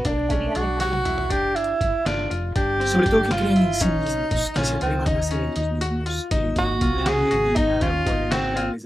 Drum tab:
HH |x-x-x-x-x-|x-x-x-x-x-|x-x-x-x-x-|x-x-x-x-x-|
SD |------o---|------o---|------o---|------o---|
T1 |-------o--|----------|----------|----------|
T2 |--------o-|----------|----------|----------|
FT |---------o|----------|----------|----------|
BD |o-o-------|o---o-----|o---o-----|o---o-----|

HH |x-x-x-x-x-|x-x-x-x-x-|x-x-x-x-x-|
SD |----------|------o---|------o---|
T1 |----------|----------|----------|
T2 |----------|----------|----------|
FT |----------|----------|----------|
BD |o---------|o-o-o-----|o-o-o-----|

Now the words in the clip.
te gustaría dejarle a tus hijos? Sobre todo que crean en sí mismos, que se atrevan a ser ellos mismos, que nadie ni nada puede dictarles